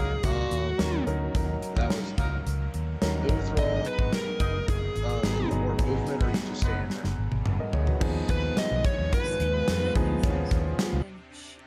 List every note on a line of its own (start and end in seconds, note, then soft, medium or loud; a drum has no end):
0.00 0.17 C#2 medium
0.00 0.14 F#3 medium
0.00 0.78 F#3 medium
0.00 0.14 A#3 medium
0.00 0.79 C#4 medium
0.00 0.14 D#4 medium
0.00 0.79 D#4 medium
0.00 0.24 G#4 medium
0.00 0.14 A#4 medium
0.00 0.79 A#4 medium
0.23 0.45 C#2 medium
0.23 1.04 F#4 medium
0.23 kick medium
0.23 closed hi-hat medium
0.51 0.72 D#2 medium
0.51 closed hi-hat medium
0.78 1.00 D#2 medium
0.78 1.02 F#3 medium
0.78 1.03 C#4 medium
0.78 1.03 D#4 medium
0.78 1.03 A#4 medium
0.78 snare medium
0.78 closed hi-hat medium
1.06 1.28 D2 medium
1.06 1.30 F#3 medium
1.06 1.31 C#4 medium
1.06 1.31 D#4 medium
1.06 1.31 A#4 medium
1.06 closed hi-hat medium
1.35 1.56 D#2 medium
1.35 2.29 F#3 medium
1.35 2.30 C#4 medium
1.35 2.30 D#4 medium
1.35 2.30 A#4 medium
1.35 kick loud
1.35 closed hi-hat medium
1.62 closed hi-hat medium
1.76 1.87 D#2 medium
1.76 1.88 F#3 medium
1.76 1.88 A#3 medium
1.76 1.88 D#4 medium
1.76 1.88 A#4 medium
1.76 kick medium
1.90 snare loud
1.90 closed hi-hat medium
2.18 2.39 C#2 medium
2.18 2.36 F#3 medium
2.18 2.36 A#3 medium
2.18 2.36 D#4 medium
2.18 2.36 A#4 medium
2.18 kick medium
2.18 closed hi-hat medium
2.46 2.67 C#2 medium
2.46 closed hi-hat medium
2.74 2.95 D#2 medium
2.74 closed hi-hat medium
3.02 3.23 D#2 medium
3.02 3.25 F#3 medium
3.02 3.25 C#4 medium
3.02 3.26 D#4 medium
3.02 3.26 A#4 medium
3.02 snare medium
3.02 closed hi-hat medium
3.29 3.50 G1 medium
3.29 3.53 F#3 medium
3.29 3.53 C#4 medium
3.29 3.53 D#4 medium
3.29 3.53 A#4 medium
3.29 kick medium
3.29 closed hi-hat medium
3.57 3.78 G#1 medium
3.57 4.51 F#3 medium
3.57 4.52 B3 medium
3.57 4.52 D#4 medium
3.57 4.52 G#4 medium
3.57 3.87 D#5 loud
3.57 kick loud
3.57 closed hi-hat medium
3.85 4.14 B4 medium
3.85 closed hi-hat medium
3.99 4.09 G#1 loud
3.99 4.11 G#3 medium
3.99 4.11 B3 medium
3.99 4.11 F#4 medium
3.99 4.11 B4 medium
3.99 kick medium
4.13 4.65 A#4 medium
4.13 snare loud
4.13 closed hi-hat medium
4.40 4.61 F#1 medium
4.40 4.58 B3 medium
4.40 4.58 D#4 medium
4.40 4.58 G#4 medium
4.40 4.58 D#5 medium
4.40 kick medium
4.40 closed hi-hat medium
4.68 4.89 F#1 medium
4.68 5.48 G#4 medium
4.68 kick medium
4.68 closed hi-hat medium
4.96 5.17 G#1 medium
4.96 closed hi-hat medium
5.09 closed hi-hat soft
5.23 5.44 G#1 medium
5.23 5.47 F#3 medium
5.23 5.47 B3 medium
5.23 5.47 D#4 medium
5.23 5.48 G#4 medium
5.23 snare loud
5.23 closed hi-hat medium
5.51 5.72 G1 medium
5.51 5.75 F#3 medium
5.51 5.75 B3 medium
5.51 5.75 D#4 medium
5.51 5.75 G#4 medium
5.51 closed hi-hat medium
5.78 6.00 G#1 medium
5.78 6.73 F#3 medium
5.78 6.74 B3 medium
5.78 6.74 D#4 medium
5.78 6.74 G#4 medium
5.78 kick loud
5.78 closed hi-hat medium
6.07 closed hi-hat medium
6.21 6.31 G#1 medium
6.21 6.33 G#3 medium
6.21 6.33 B3 medium
6.21 6.33 F#4 medium
6.21 6.33 B4 medium
6.21 kick medium
6.34 snare loud
6.34 closed hi-hat medium
6.62 6.83 F#1 medium
6.62 6.80 G#3 medium
6.62 6.80 B3 medium
6.62 6.80 F#4 medium
6.62 6.80 B4 medium
6.62 kick medium
6.62 closed hi-hat medium
6.90 snare medium
7.04 7.15 F#1 medium
7.04 snare soft
7.18 7.29 G#1 medium
7.32 7.43 G#1 medium
7.32 high tom medium
7.46 7.56 F#1 medium
7.46 mid tom medium
7.59 7.73 A#4 soft
7.59 7.73 D#5 medium
7.73 7.95 D2 medium
7.73 7.87 G#4 medium
7.73 7.87 C#5 medium
7.73 floor tom medium
7.87 8.14 F#4 medium
7.87 8.14 B4 medium
7.87 floor tom medium
8.00 8.22 D#2 loud
8.00 10.22 D#3 medium
8.00 8.96 F3 medium
8.00 11.03 F3 medium
8.00 10.22 G#3 medium
8.00 8.96 B3 medium
8.00 10.22 B3 medium
8.00 8.96 D#4 medium
8.00 11.03 F4 medium
8.00 8.96 G#4 medium
8.00 kick loud
8.00 crash medium
8.29 8.50 D#2 loud
8.29 8.58 B4 medium
8.29 kick medium
8.29 closed hi-hat medium
8.57 8.85 D#5 loud
8.57 snare loud
8.57 closed hi-hat medium
8.57 tambourine medium
8.71 8.81 B1 medium
8.85 9.11 C#5 medium
8.85 kick medium
8.85 closed hi-hat medium
8.99 9.09 D#2 medium
9.13 9.93 B4 medium
9.13 kick medium
9.13 closed hi-hat medium
9.40 9.61 D#2 medium
9.40 closed hi-hat medium
9.68 9.89 F2 medium
9.68 snare loud
9.68 closed hi-hat medium
9.68 tambourine medium
9.95 10.16 D2 medium
9.95 10.19 F3 medium
9.95 10.19 B3 medium
9.95 10.19 D#4 medium
9.95 10.20 G#4 medium
9.95 kick medium
9.95 closed hi-hat medium
10.23 10.44 D#2 loud
10.23 11.03 C#3 medium
10.23 10.30 D#3 medium
10.23 11.03 G#3 medium
10.23 11.03 B3 medium
10.23 11.03 C#4 medium
10.23 11.03 G#4 medium
10.23 kick loud
10.23 closed hi-hat medium
10.30 11.03 F3 medium
10.51 10.72 D#2 loud
10.51 kick medium
10.51 closed hi-hat medium
10.79 snare loud
10.79 closed hi-hat medium
10.79 tambourine medium
10.93 11.03 C#2 medium